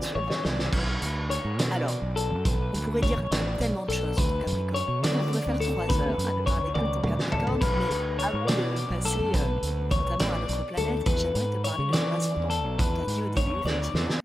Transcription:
0.00 0.15 D5 medium
0.00 snare medium
0.15 0.27 A1 loud
0.15 0.44 C#5 medium
0.30 snare medium
0.44 0.68 C2 medium
0.44 0.72 D5 medium
0.44 snare medium
0.59 snare medium
0.72 0.96 B1 loud
0.72 1.30 B4 medium
0.72 kick medium
0.72 crash loud
1.02 1.37 D2 medium
1.02 closed hi-hat medium
1.30 1.59 C#5 medium
1.30 closed hi-hat medium
1.45 1.58 G#2 medium
1.58 1.94 B2 medium
1.58 2.16 D5 medium
1.58 snare loud
1.58 closed hi-hat medium
1.88 closed hi-hat medium
2.02 2.32 B1 medium
2.16 2.45 A4 medium
2.16 closed hi-hat medium
2.31 2.42 F#2 medium
2.45 2.69 B1 medium
2.45 3.02 B4 medium
2.45 kick loud
2.45 closed hi-hat medium
2.74 3.18 D2 medium
2.74 closed hi-hat medium
3.03 3.31 C#5 medium
3.03 kick medium
3.03 closed hi-hat medium
3.17 3.29 B1 medium
3.31 3.55 A1 medium
3.31 3.88 D5 medium
3.31 snare loud
3.31 closed hi-hat loud
3.60 3.72 B1 loud
3.60 closed hi-hat medium
3.89 4.12 B1 medium
3.89 4.17 A4 medium
3.89 closed hi-hat medium
4.17 4.41 D2 loud
4.17 4.74 B4 medium
4.17 kick loud
4.17 closed hi-hat medium
4.46 4.82 F#2 medium
4.46 closed hi-hat medium
4.74 5.03 C#5 medium
4.74 closed hi-hat medium
4.88 5.03 B2 medium
5.03 5.39 D3 loud
5.03 5.61 D5 medium
5.03 snare loud
5.03 closed hi-hat medium
5.33 closed hi-hat medium
5.46 5.74 D2 medium
5.60 5.89 A4 medium
5.60 closed hi-hat medium
5.74 5.87 A1 medium
5.89 6.13 D2 medium
5.89 6.46 B4 medium
5.89 kick loud
5.89 closed hi-hat medium
6.18 6.61 F#2 medium
6.18 closed hi-hat medium
6.46 6.74 C#5 medium
6.46 kick medium
6.46 closed hi-hat medium
6.61 6.73 D2 medium
6.74 6.99 C#2 medium
6.74 7.32 D5 medium
6.74 high tom medium
7.04 7.16 D2 loud
7.04 mid tom medium
7.19 snare medium
7.32 7.56 C#2 medium
7.32 7.61 A4 medium
7.32 floor tom medium
7.47 floor tom medium
7.61 7.85 B1 loud
7.61 8.18 B4 medium
7.61 kick loud
7.61 closed hi-hat medium
7.61 crash medium
7.90 8.26 D2 medium
7.90 closed hi-hat medium
8.19 8.47 C#5 medium
8.19 closed hi-hat medium
8.33 8.47 G#2 medium
8.47 8.83 B2 loud
8.47 9.05 D5 medium
8.47 snare loud
8.47 closed hi-hat loud
8.76 closed hi-hat medium
8.90 9.21 B1 medium
9.05 9.34 A4 medium
9.05 closed hi-hat medium
9.20 9.31 F#2 medium
9.34 9.58 B1 loud
9.34 9.91 B4 medium
9.34 kick loud
9.34 closed hi-hat medium
9.62 10.06 D2 medium
9.62 closed hi-hat medium
9.91 10.20 C#5 medium
9.91 kick medium
9.91 closed hi-hat medium
10.06 10.18 B1 medium
10.19 10.44 A1 medium
10.19 10.78 D5 medium
10.19 snare loud
10.19 closed hi-hat loud
10.49 10.61 B1 loud
10.49 closed hi-hat medium
10.77 11.01 D2 medium
10.77 11.06 A4 medium
10.77 closed hi-hat medium
11.06 11.30 E2 loud
11.06 11.64 B4 medium
11.06 kick loud
11.06 closed hi-hat medium
11.35 11.71 G#2 medium
11.35 closed hi-hat medium
11.64 11.92 C#5 medium
11.64 closed hi-hat medium
11.79 11.93 C#3 medium
11.93 12.28 E3 medium
11.93 12.49 D5 medium
11.93 snare loud
11.93 closed hi-hat medium
12.22 closed hi-hat medium
12.36 12.64 E2 medium
12.50 12.79 A4 medium
12.50 closed hi-hat medium
12.64 12.76 B1 medium
12.79 13.03 E2 medium
12.79 13.36 B4 medium
12.79 kick loud
12.79 closed hi-hat medium
13.07 13.50 G#2 medium
13.07 closed hi-hat medium
13.37 13.65 C#5 medium
13.37 kick medium
13.37 closed hi-hat medium
13.50 13.62 E2 medium
13.65 13.89 D2 medium
13.65 14.20 D5 medium
13.65 snare medium
13.94 14.06 E2 loud
13.94 snare medium
14.10 snare medium

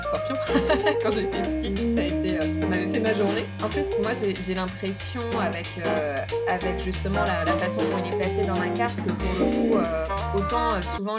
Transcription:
0.00 0.13 A#1 loud
0.00 ride soft
0.05 0.16 D5 loud
0.13 0.46 G#1 medium
0.13 0.46 D#5 loud
0.13 ride medium
0.35 ride soft
0.46 0.78 C2 medium
0.46 0.66 F3 medium
0.46 0.66 C4 medium
0.46 0.66 D#4 medium
0.46 0.67 G#4 medium
0.46 0.68 A#4 medium
0.46 hi-hat pedal medium
0.46 ride medium
0.67 0.81 G4 medium
0.67 ride soft
0.78 1.10 G#1 medium
0.78 ride medium
0.83 0.92 G#4 medium
0.94 1.03 A#4 medium
1.00 ride medium
1.04 1.13 G#4 medium
1.11 1.43 A#1 loud
1.11 hi-hat pedal medium
1.11 ride medium
1.15 1.33 G4 medium
1.32 1.43 G3 medium
1.32 1.43 A#3 medium
1.32 1.43 D#4 medium
1.32 1.45 F4 medium
1.32 ride medium
1.43 1.75 C2 medium
1.43 1.65 D#4 medium
1.43 ride medium
1.64 1.77 G3 medium
1.64 ride soft
1.75 2.07 D2 medium
1.75 1.97 A#3 medium
1.75 hi-hat pedal medium
1.75 ride medium
1.97 2.09 D4 loud
1.97 ride soft
2.08 2.27 D#2 medium
2.08 3.03 D#4 medium
2.08 ride medium
2.28 2.34 D#2 soft
2.28 ride medium
2.40 2.72 F2 medium
2.40 hi-hat pedal medium
2.40 ride medium
2.62 3.04 G3 medium
2.62 3.04 A#3 medium
2.62 3.04 D#4 medium
2.62 ride soft
2.73 3.04 G2 medium
2.73 ride medium
2.94 ride soft
3.05 3.37 G#2 medium
3.05 3.24 G3 medium
3.05 3.24 A#3 medium
3.05 3.24 D#4 medium
3.05 hi-hat pedal medium
3.05 ride medium
3.17 snare soft
3.26 snare soft
3.26 ride soft
3.37 3.69 G2 medium
3.37 ride medium
3.59 snare soft
3.59 ride medium
3.70 3.81 D#2 medium
3.70 3.92 G4 medium
3.70 hi-hat pedal medium
3.70 ride medium
3.81 3.92 C2 medium
3.91 4.02 A#1 medium
3.91 4.03 A#4 medium
3.91 ride soft
4.03 4.34 G#1 medium
4.03 4.22 F#3 medium
4.03 4.22 C4 medium
4.03 4.22 D#4 medium
4.03 ride medium
4.23 ride soft
4.35 4.67 A#1 medium
4.35 hi-hat pedal medium
4.35 ride medium
4.55 ride medium
4.68 4.99 G#1 medium
4.68 ride medium
4.88 ride soft
5.00 5.32 F#1 loud
5.00 hi-hat pedal medium
5.00 ride medium
5.20 ride soft
5.31 5.64 G1 medium
5.31 5.50 G3 medium
5.31 5.50 B3 medium
5.31 5.50 F4 medium
5.31 5.51 G#4 medium
5.31 ride medium
5.52 ride soft
5.64 5.96 G#1 medium
5.64 hi-hat pedal medium
5.64 ride medium
5.84 5.96 G3 medium
5.84 5.96 B3 medium
5.84 5.96 F4 medium
5.84 5.96 G#4 loud
5.84 snare soft
5.84 ride medium
5.96 6.28 G1 medium
5.96 ride medium
6.16 ride medium
6.28 6.47 G#1 loud
6.28 6.50 A#4 medium
6.28 hi-hat pedal medium
6.28 ride medium
6.48 6.55 G#1 soft
6.48 6.58 B4 loud
6.48 ride soft
6.60 6.92 C2 medium
6.60 6.80 A#3 medium
6.60 6.80 D#4 medium
6.60 6.80 G4 medium
6.60 ride medium
6.81 ride soft
6.93 7.25 D#2 loud
6.93 hi-hat pedal medium
6.93 ride medium
7.14 7.25 F3 medium
7.14 7.25 C4 medium
7.14 7.25 D#4 medium
7.14 7.25 G#4 medium
7.14 7.27 F5 loud
7.14 ride medium
7.25 7.57 F2 medium
7.25 ride medium
7.30 7.47 D#5 medium
7.46 7.60 D5 medium
7.46 snare medium
7.46 ride soft
7.58 7.89 G#2 loud
7.58 hi-hat pedal medium
7.58 ride medium
7.62 7.80 C5 medium
7.79 7.91 A#4 medium
7.79 snare medium
7.79 ride medium
7.89 8.21 G2 medium
7.89 8.08 G3 medium
7.89 8.09 B3 medium
7.89 8.09 F4 medium
7.89 8.09 G#4 medium
7.89 ride medium
7.94 8.12 B4 loud
8.11 8.23 G#4 medium
8.11 ride soft
8.22 8.54 F2 medium
8.22 hi-hat pedal medium
8.22 ride medium
8.26 8.44 G4 medium
8.43 8.85 F4 medium
8.43 ride medium
8.54 8.86 G#2 medium
8.54 8.74 G3 medium
8.54 8.74 B3 medium
8.54 8.74 F4 medium
8.54 8.74 G#4 medium
8.54 ride medium
8.75 ride medium
8.86 9.18 G2 loud
8.86 hi-hat pedal medium
8.98 high tom medium
9.08 high tom medium
9.19 9.51 C2 medium
9.19 9.38 G3 medium
9.19 9.38 A#3 medium
9.19 9.38 D#4 medium
9.19 kick medium
9.19 crash medium
9.40 9.82 A#3 medium
9.40 9.82 C4 medium
9.40 9.82 D4 medium
9.40 9.82 D#4 medium
9.40 9.83 G4 medium
9.40 ride soft
9.51 9.83 A#1 medium
9.51 hi-hat pedal medium
9.51 ride medium
9.72 9.83 G3 medium
9.72 9.83 A#3 medium
9.72 9.84 D#4 medium
9.72 ride soft
9.84 10.16 C2 medium
9.84 ride medium
10.05 10.23 G3 medium
10.05 ride soft
10.16 10.48 D#2 loud
10.16 hi-hat pedal medium
10.16 ride medium
10.22 10.39 A#3 medium
10.37 10.55 D4 medium
10.37 ride medium
10.48 10.80 C2 medium
10.48 ride medium
10.53 10.72 D#4 loud
10.70 ride soft
10.74 10.87 G3 soft
10.81 10.99 D2 medium
10.81 hi-hat pedal medium
10.81 ride medium
10.85 10.99 A#3 medium
10.93 snare soft

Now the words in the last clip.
scorpion. quand j'étais petite, ça a été, ça m'avait fait ma journée. En plus, moi, j'ai l'impression avec, avec justement la, la, façon dont il est placé dans ma carte que pour le coup, autant souvent